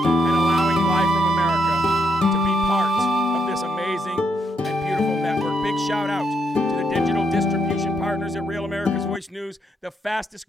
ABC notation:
X:1
M:3/4
L:1/16
Q:1/4=78
K:Em
V:1 name="Tin whistle"
d'3 e' d'4 e'4 | d'8- d'2 z2 | g4 b4 a4 | g8 z4 |]
V:2 name="Flute"
b12 | a8- a2 z2 | z12 | z12 |]
V:3 name="Nylon-string guitar"
E,,4 G,6 G2 | G,4 B,6 A2 | [D,G]2 A,2 G6 [A,CG]2 | [E,,G]2 G,2 G6 [G,B,G]2 |]